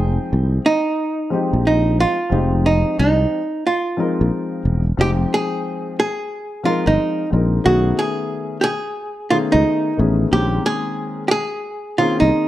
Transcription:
Already playing: fretless electric bass F1, upright piano F3 G#3 C4 D#4 G5, hollow-body jazz guitar G#4
0.33 fretless electric bass C2
0.66 hollow-body jazz guitar D#4
1.30 upright piano F3 G#3 C4 D#4 G4
1.53 fretless electric bass A#1
1.67 hollow-body jazz guitar D#4
2.00 hollow-body jazz guitar F4
2.30 fretless electric bass F1, upright piano F3 G#3 C4 D#4 G4
2.66 hollow-body jazz guitar D#4
2.99 fretless electric bass C2, hollow-body jazz guitar D#4
3.67 hollow-body jazz guitar F4
3.97 upright piano F3 G#3 C4 D#4 A#4
4.21 fretless electric bass A#1
4.65 fretless electric bass E1
4.97 fretless electric bass F1, upright piano F3 G#3 C4 D#4 G5, hollow-body jazz guitar G4
5.34 hollow-body jazz guitar G#4
6.00 hollow-body jazz guitar G#4
6.63 upright piano F3 G#3 C4 D#4 A#4, hollow-body jazz guitar F4
6.87 fretless electric bass G1, hollow-body jazz guitar D#4
7.30 fretless electric bass A#1, upright piano F3 G#3 C4 D#4 A#4
7.64 fretless electric bass B1, upright piano D#3 A3 B3 C#4 G#4, hollow-body jazz guitar F#4
7.99 hollow-body jazz guitar G#4
8.61 hollow-body jazz guitar G4 G#4
9.30 upright piano D#3 A3 B3 C#4 G#4, hollow-body jazz guitar F4
9.52 fretless electric bass C#2, hollow-body jazz guitar D#4
9.97 fretless electric bass A1, upright piano D#3 A3 B3 C#4 G#4
10.31 fretless electric bass A#1, upright piano D#3 G#3 A#3 C4 C#4, hollow-body jazz guitar G4
10.66 hollow-body jazz guitar G#4
11.28 hollow-body jazz guitar G4 G#4
11.98 upright piano D#3 A#3 C4 C#4 G#4, hollow-body jazz guitar F4
12.20 fretless electric bass C2, hollow-body jazz guitar D#4

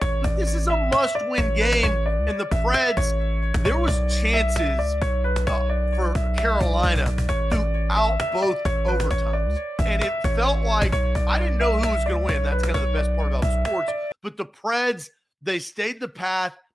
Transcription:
0.01 808-style bass A1, grand piano C#5, cajon bass
0.24 808-style bass A1, grand piano D5, cajon bass
0.47 cajon slap
0.70 grand piano E5, cajon slap
0.92 grand piano E5, cajon slap
1.15 grand piano D5, cajon slap
1.38 808-style bass A1, grand piano C#5, cajon bass
1.60 grand piano B4, cajon slap
1.73 cajon slap
1.83 808-style bass A1, grand piano C#5, cajon bass
2.06 grand piano D5
2.18 808-style bass C#2
2.29 cajon slap
2.51 808-style bass A1, grand piano E5, cajon bass
2.74 grand piano E5, cajon slap
2.97 808-style bass A1, grand piano C#5, cajon bass
3.20 cajon slap
3.42 cajon slap
3.54 808-style bass A1, cajon bass, cajon slap
3.65 808-style bass B1, grand piano C#5, cajon bass
3.88 808-style bass B1, grand piano D5, cajon bass
4.10 cajon slap
4.33 grand piano E5, cajon slap
4.56 grand piano E5, cajon slap
4.79 808-style bass C#2, grand piano D5, cajon slap
5.01 808-style bass B1, grand piano C#5, cajon bass
5.24 grand piano B4, cajon slap
5.36 cajon slap
5.47 808-style bass B1, grand piano C#5, cajon bass
5.69 grand piano D5
5.92 cajon slap
6.04 cajon slap
6.15 808-style bass B1, grand piano E5, cajon bass
6.38 grand piano E5, cajon slap
6.61 808-style bass B1, grand piano D5, cajon bass
6.83 808-style bass B1, cajon bass, cajon slap
6.95 cajon bass
7.06 cajon bass
7.18 cajon bass
7.29 808-style bass A1, grand piano C#5, cajon bass
7.51 808-style bass A1, grand piano D5, cajon bass
7.74 cajon slap
7.97 grand piano E5, cajon slap
8.20 grand piano E5, cajon slap
8.42 grand piano D5, cajon slap
8.65 808-style bass A1, grand piano C#5, cajon bass
8.88 grand piano B4, cajon slap
9.00 cajon slap
9.11 808-style bass A1, grand piano C#5, cajon bass
9.33 grand piano D5
9.45 808-style bass C#2
9.56 cajon slap
9.79 808-style bass A1, grand piano E5, cajon bass
10.01 grand piano E5, cajon slap
10.24 808-style bass A1, grand piano C#5, cajon bass
10.47 cajon slap
10.70 cajon slap
10.82 808-style bass A1, cajon bass, cajon slap
10.92 808-style bass B1, grand piano C#5, cajon bass
11.15 808-style bass B1, grand piano D5, cajon bass
11.38 cajon slap
11.61 grand piano E5, cajon slap
11.83 grand piano E5, cajon slap
12.06 808-style bass C#2, grand piano D5, cajon slap
12.29 808-style bass B1, grand piano C#5, cajon bass
12.51 grand piano B4, cajon slap
12.63 cajon slap
12.74 808-style bass B1, grand piano C#5, cajon bass
12.97 grand piano D5
13.20 cajon slap
13.32 cajon slap
13.42 808-style bass B1, grand piano E5, cajon bass
13.65 grand piano E5, cajon slap
13.88 grand piano D5, cajon slap

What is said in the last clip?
But this is a must win game. And the Preds, there was chances uh, for Carolina throughout both overtimes. And it felt like I didn't know who was going to win. That's kind of the best part about sports. But the Preds, they stayed the path